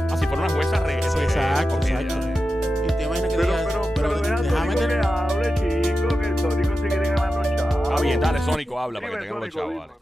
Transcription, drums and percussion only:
0.09 closed hi-hat
0.22 kick, closed hi-hat
0.35 closed hi-hat
0.48 closed hi-hat
0.62 closed hi-hat
0.75 kick, closed hi-hat
0.88 closed hi-hat
1.02 closed hi-hat
1.16 closed hi-hat
1.29 kick, closed hi-hat
1.42 closed hi-hat
1.55 closed hi-hat
1.69 closed hi-hat
1.82 kick, closed hi-hat
1.95 closed hi-hat
2.09 closed hi-hat
2.21 closed hi-hat
2.35 kick, closed hi-hat
2.49 closed hi-hat
2.62 closed hi-hat
2.75 closed hi-hat
2.89 kick, closed hi-hat
3.03 closed hi-hat
3.15 closed hi-hat
3.30 closed hi-hat
3.43 kick, closed hi-hat
3.57 closed hi-hat
3.70 closed hi-hat
3.83 closed hi-hat
3.96 kick, closed hi-hat
4.10 closed hi-hat
4.24 closed hi-hat
4.37 closed hi-hat
4.49 kick, closed hi-hat
4.63 closed hi-hat
4.76 closed hi-hat
4.89 closed hi-hat
5.03 kick, closed hi-hat
5.16 closed hi-hat
5.29 closed hi-hat
5.44 closed hi-hat
5.56 kick, closed hi-hat
5.70 closed hi-hat
5.83 closed hi-hat
5.96 closed hi-hat
6.10 kick, closed hi-hat
6.23 closed hi-hat
6.37 closed hi-hat
6.50 closed hi-hat
6.64 kick, closed hi-hat
6.76 closed hi-hat
6.90 closed hi-hat
7.04 closed hi-hat
7.17 kick, closed hi-hat
7.31 closed hi-hat
7.44 closed hi-hat
7.57 closed hi-hat
7.71 kick, closed hi-hat
7.84 closed hi-hat
7.97 closed hi-hat
8.10 closed hi-hat
8.24 kick, closed hi-hat
8.37 closed hi-hat
8.52 closed hi-hat

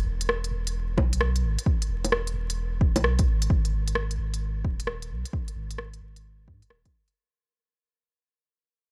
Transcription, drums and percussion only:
0.21 closed hi-hat
0.29 cross-stick
0.44 closed hi-hat
0.67 closed hi-hat
0.97 kick, low bongo
1.13 closed hi-hat
1.21 cross-stick
1.36 closed hi-hat
1.59 closed hi-hat
1.66 kick
1.82 closed hi-hat
2.05 closed hi-hat, low bongo
2.12 cross-stick
2.27 closed hi-hat
2.50 closed hi-hat
2.81 kick
2.96 closed hi-hat, low bongo
3.04 cross-stick
3.19 kick, closed hi-hat
3.42 closed hi-hat
3.50 kick
3.65 closed hi-hat
3.88 closed hi-hat
3.95 cross-stick
4.11 closed hi-hat
4.34 closed hi-hat
4.64 kick
4.80 closed hi-hat
4.87 cross-stick
5.02 closed hi-hat
5.25 closed hi-hat
5.33 kick
5.48 closed hi-hat
5.71 closed hi-hat
5.78 cross-stick
5.94 closed hi-hat
6.16 closed hi-hat
6.48 kick
6.62 closed hi-hat
6.70 cross-stick
6.85 kick, closed hi-hat
7.08 closed hi-hat

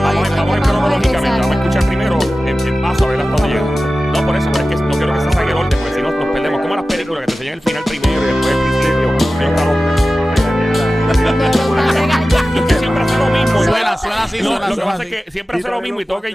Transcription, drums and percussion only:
0.25 closed hi-hat
0.64 kick, closed hi-hat
1.04 kick, closed hi-hat
1.43 closed hi-hat
1.81 kick, closed hi-hat
2.20 cross-stick, closed hi-hat
2.59 closed hi-hat
2.98 kick, closed hi-hat
3.38 kick, closed hi-hat
3.77 closed hi-hat
4.15 closed hi-hat
4.54 cross-stick, closed hi-hat
4.93 closed hi-hat
5.32 kick, closed hi-hat
5.71 kick, crash
6.89 snare
7.28 snare
7.67 snare
7.86 snare
8.04 kick, crash, tambourine
8.42 closed hi-hat, tambourine
8.82 closed hi-hat
9.20 snare, closed hi-hat, tambourine
9.57 closed hi-hat
9.97 kick, closed hi-hat, tambourine
10.36 kick, closed hi-hat, tambourine
10.74 closed hi-hat, tambourine
11.14 kick, closed hi-hat
11.53 snare, closed hi-hat, tambourine
11.91 closed hi-hat
12.30 kick, closed hi-hat, tambourine
12.69 kick, closed hi-hat, tambourine
13.08 closed hi-hat, tambourine
13.47 closed hi-hat

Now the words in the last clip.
vamos, hay- en- hay vamos que en cronológicamente. Vamos a escuchar primero Ujú. en, en paso a ver hasta dónde llegamos. pregunta. No, por eso, pero es que no quiero que Ah, se no, salga el orden, porque si no no nos perdemos. Como las películas pero- que te enseñan el final primero y después el principio. Pero no lo, Dios está loco. pero no lo regañara. No lo está regañando. Es que siempre hace lo mismo. Suena- suena así, lo que pasa es que siempre hace lo mismo y tengo que